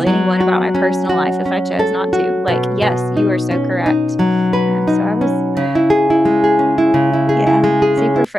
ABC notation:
X:1
M:4/4
L:1/16
Q:"Swing 16ths" 1/4=87
K:C#m
V:1 name="Nylon-string guitar"
F,2 F2 C2 F2 C2 A2 F2 B,,2 | B,,2 D2 C2 D2 F,2 B2 D2 C2 | C, E G E G, G C E C, E G E G, G C E |]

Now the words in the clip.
anyone about my personal life if i chose not to. Like yes you are so correct. Um so i was yeah. super fr-